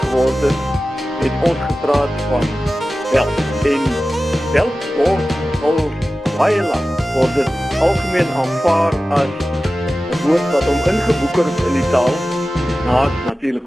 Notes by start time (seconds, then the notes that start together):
Already playing: D#4 G4 C5
0.02 C2 C3 G3 C4 D#4 G4, kick, closed hi-hat
0.15 C5
0.26 C4 D#4 G4 C5, closed hi-hat
0.49 C3 G3 C4 D#4 G4 C5, snare, closed hi-hat
0.73 G4, kick, closed hi-hat
0.97 G3 C4 D#4 G4, closed hi-hat
1.20 C2 C4 D#4 G4, closed hi-hat
1.45 C2 C3 G3 C4 D#4 G4, snare, closed hi-hat
1.69 C4 D#4 G4 C5, kick, closed hi-hat
1.93 G#1 G#2 D#3 G#3 C4 D#4 G#4 C5, kick, closed hi-hat
2.17 G#3 C4 D#4 G#4, closed hi-hat
2.40 G#2 D#3 G#3 C4 D#4 G#4 C5, snare, closed hi-hat
2.65 G#4 D#5, kick, closed hi-hat
2.80 A#4
2.89 G#3 C4 D#4 G4, closed hi-hat
2.93 G#4
3.04 C5
3.12 G#1 C4 D#4 G#4 D#5, closed hi-hat
3.16 G#3
3.28 A#4
3.37 D2 G#2 D#3 G#3 C4 D#4 G4 G#4, snare, closed hi-hat
3.52 C5
3.61 C4 D#4 G#4 C5 D#5, kick, closed hi-hat
3.65 G#3
3.76 A#4
3.85 D#2 C3 D#3 A#3 D#4 G4 A#4 C5, kick, closed hi-hat
3.89 G4
4.01 C5
4.09 A#3 D#4 G4 A#4 C5, closed hi-hat
4.32 C3 D#3 A#3 D#4 G4 A#4 C5, snare, closed hi-hat
4.57 G4, kick, closed hi-hat
4.80 G3 A#3 D#4 G4 A#4, closed hi-hat
5.04 D#2 A#3 D#4 G4 A#4, closed hi-hat
5.18 snare
5.29 D#2 C3 D#3 G3 A#3 D#4 G4 A#4, snare, closed hi-hat
5.52 D#4 G4 A#4 C5, kick, closed hi-hat
5.57 A#3
5.78 G#1 G#3 C4 D#4 G#4 C5, kick, closed hi-hat
6.02 D#4 G#4 C5, kick, closed hi-hat
6.25 G#2 C4 D#4 G#4 C5, snare, closed hi-hat
6.38 D#5
6.49 D#4 G#4 C5, closed hi-hat
6.61 F5
6.74 D#2 D#5, closed hi-hat
6.98 A#1 F5, kick, closed hi-hat
7.21 C4 D#4 G#4 C5, snare, closed hi-hat
7.46 C2 D#4 G4 C5 G5, kick, closed hi-hat
7.71 C2 C3 C4 D#4 G4 C5 F5, closed hi-hat
7.94 D#4 G4 C5, kick, closed hi-hat
8.18 C3 C4 D#4 G4 C5, snare, closed hi-hat
8.42 D#4 G4 C5 D#5, closed hi-hat
8.67 G2, closed hi-hat
8.92 G2, kick, closed hi-hat
9.15 C4 D#4 G4 C5, snare, closed hi-hat
9.39 D#2 D#4 G4 C5, closed hi-hat
9.53 snare
9.63 F2 F3 F4 A4 C5, kick, closed hi-hat
9.87 C4 F4 A4 C5, kick, closed hi-hat
10.11 F3 F4 A4 C5, snare, closed hi-hat
10.15 C5
10.27 D#5
10.36 F4 A4 C5, closed hi-hat
10.51 F5
10.61 C2 C4 F5, closed hi-hat
10.85 C2 A3, kick, closed hi-hat
11.09 F3 F4 A4 C5, snare, closed hi-hat
11.33 F3 A3 F4 A4 C5, closed hi-hat
11.46 snare
11.58 F2 F3 F4 A4 C5, kick, closed hi-hat
11.82 C4 F4 A4 C5, kick, closed hi-hat
12.05 F3 F4 A4 C5, snare, closed hi-hat
12.30 F4 A4 C5, closed hi-hat
12.55 C2 C4, snare
12.68 snare
12.80 C2 A3
12.92 high tom
13.02 F3 F4 A4 C5, mid tom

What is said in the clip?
geword het, het ons gepraat van belt. En belt word al baie lank word dit algemeen aanvaar as 'n woord wat hom ingewoeker het in die taal naas natuurlik